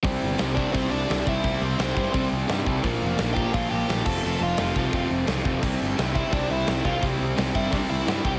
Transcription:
<<
  \new Staff \with { instrumentName = "Lead electric guitar" } { \time 4/4 \key c \mixolydian \tempo 4 = 172 r4. <d' d''>8 <c' c''>8 <d' d''>4 <e' e''>8~ | <e' e''>8 <c' c''>2 r4. | r4. <g' g''>8 <f' f''>8 <g' g''>4 <a' a''>8~ | <a' a''>8 <f' f''>2 r4. |
r4. <e' e''>8 <d' d''>8 <e' e''>4 <f' f''>8 | r4. <e' e''>8 <d' d''>8 <e' e''>4 <g' g''>8 | }
  \new Staff \with { instrumentName = "Distorted electric guitar" } { \clef bass \time 4/4 \key c \mixolydian <c g c' e'>4 <c g c' e'>8 <c g c' e'>8 <c g c' e'>4 <c g c' e'>8 <c g c' e'>8 | <c g c' e'>4 <c g c' e'>8 <c g c' e'>8 <c g c' e'>4 <c g c' e'>8 <c g c' e'>8 | <bes, f bes d'>4 <bes, f bes d'>8 <bes, f bes d'>8 <bes, f bes d'>4 <bes, f bes d'>8 <f, c f a c'>8 | <f, c f a c'>4 <f, c f a c'>8 <f, c f a c'>8 <f, c f a c'>4 <f, c f a c'>8 <f, c f a c'>8 |
<c g c' e'>4 <c g c' e'>8 <c g c' e'>8 <c g c' e'>4 <c g c' e'>8 <c g c' e'>8 | <c g c' e'>4 <c g c' e'>8 <c g c' e'>8 <c g c' e'>4 <c g c' e'>8 <c g c' e'>8 | }
  \new Staff \with { instrumentName = "Overdriven electric guitar" } { \clef bass \time 4/4 \key c \mixolydian <c g c'>4 <c g c'>8 <c g c'>8 <c g c'>4 <c g c'>8 <c g c'>8 | <c g c'>4 <c g c'>8 <c g c'>8 <c g c'>4 <c g c'>8 <c g c'>8 | <bes, f bes>4 <bes, f bes>8 <bes, f bes>8 <bes, f bes>4 <bes, f bes>8 <f, c f>8 | <f, c f>4 <f, c f>8 <f, c f>8 <f, c f>4 <f, c f>8 <f, c f>8 |
<c g c'>4 <c g c'>8 <c g c'>8 <c g c'>4 <c g c'>8 <c g c'>8 | <c g c'>4 <c g c'>8 <c g c'>8 <c g c'>4 <c g c'>8 <c g c'>8 | }
  \new Staff \with { instrumentName = "Picked electric bass" } { \clef bass \time 4/4 \key c \mixolydian c,8 g,,8 c,4 c,8 c,8 c,8 c,8 | c,8 c,8 c,8 g,8 c,8 c,8 g,8 c,8 | bes,,8 f,,8 bes,,4 bes,,8 bes,,8 bes,,8 f,,8 | f,,8 f,,8 f,,8 c,8 f,,8 f,,8 c,8 f,,8 |
c,8 g,,8 c,4 c,8 c,8 c,8 c,8 | c,8 c,8 c,8 g,8 c,8 c,8 g,8 c,8 | }
  \new DrumStaff \with { instrumentName = "Drums" } \drummode { \time 4/4 <hho bd>4 <hho sn>8 bd8 <hho bd>4 <hho sn>8 bd8 | <hho bd>4 <hho sn>8 bd8 <hho bd>4 <hho sn>8 bd8 | <hho bd>4 <hho sn>8 bd8 <hho bd>4 <hho sn>8 <cymc bd>8 | r4 <hho sn>8 bd8 <hho bd>4 <hho sn>8 bd8 |
<cymc bd>4 <hho sn>8 bd8 <hho bd>4 <hho sn>8 bd8 | <hho bd>4 <hho sn>8 bd8 <hho bd>4 <hho sn>8 bd8 | }
>>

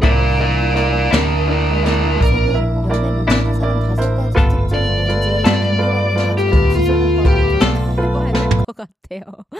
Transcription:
<<
  \new Staff \with { instrumentName = "Lead electric guitar" } { \time 12/8 \key c \major \tempo 4. = 55 <bes' d''>8 <bes' d''>8 <bes' d''>8 <d' bes'>8 <d' bes'>8 <d' bes'>8 bes'8 r2 r8 | r8 d''2~ d''16 g'8 f'8. g'8 r4. | }
  \new Staff \with { instrumentName = "Upright piano" } { \time 12/8 \key c \major <e' bes' d''>8 <e' bes' d''>8 <e' bes' d''>8 <e' bes' d''>8 <e' bes' d''>8 <e' bes' d''>8 <e' bes' d''>8 <e' bes' e''>8 <e' bes' d''>8 <e' bes' d''>8 <e' bes' d''>8 <e' bes' c''>8 | <f' a' b'>8 <f' a' b'>8 <f' a' b'>8 <f' a' b'>8 <f' a' b'>8 <f' a' b'>8 <f' a' b'>8 <f' a' b'>8 <f' a' b'>8 <f' a' d''>8 <f' a' b'>8 <f' a' b'>8 | }
  \new Staff \with { instrumentName = "Clean electric guitar" } { \time 12/8 \key c \major <c bes d' e'>8 r4 <c bes d' e'>8 r2 r8 <c bes d' e'>8 r4 | <g b f' a'>8 r4 <g b f' a'>8 r2 r8 <g b f' a'>8 r4 | }
  \new Staff \with { instrumentName = "Tonewheel organ" } { \time 12/8 \key c \major <bes d' e'>1. | <a b f'>1. | }
  \new Staff \with { instrumentName = "Fretless electric bass" } { \clef bass \time 12/8 \key c \major c,4. d,4. bes,,4. a,,4. | g,,4. g,4. d,4. b,,4. | }
  \new DrumStaff \with { instrumentName = "Drums" } \drummode { \time 12/8 <hh bd>4 hh8 <hh sn>4 <hh sn>8 <hh bd>4 hh8 <hh sn>4 hh8 | <hh bd>4 hh8 <hh sn>4 <hh sn>8 <hh bd>4 <hh bd>8 <hh sn>4 sn16 tomfh16 | }
>>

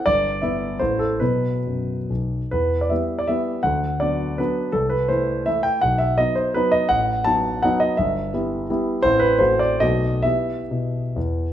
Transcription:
<<
  \new Staff \with { instrumentName = "Grand piano" } { \time 3/4 \key e \minor \tempo 4 = 160 d''4 e''4 c''8 a'8 | b'2 r4 | b'8. d''16 e''8. d''16 e''4 | fis''4 d''4 b'4 |
a'8 b'8 c''4 e''8 g''8 | fis''8 e''8 dis''8 c''8 b'8 dis''8 | fis''4 a''4 fis''8 dis''8 | e''2 r4 |
c''8 b'8 c''8 d''8 dis''4 | e''2 r4 | }
  \new Staff \with { instrumentName = "Grand piano" } { \time 3/4 \key e \minor g,,4 <e b e'>4 <a,, e a e'>4 | <b, fis b>4 fis,4 b,,4 | e,4 <e g b>4 <e g b>4 | d,4 <fis b d'>4 <fis b d'>4 |
c,4 <e a e'>4 <e a e'>4 | b,,4 <fis b dis'>4 <fis b dis'>4 | a,,4 <fis b dis'>4 <fis b dis'>4 | g,,4 <g b e'>4 <g b e'>4 |
<a,, e c' e'>4 <a,, a c' fis'>4 <b,, a b fis'>4 | <e b g'>4 b,4 e,4 | }
>>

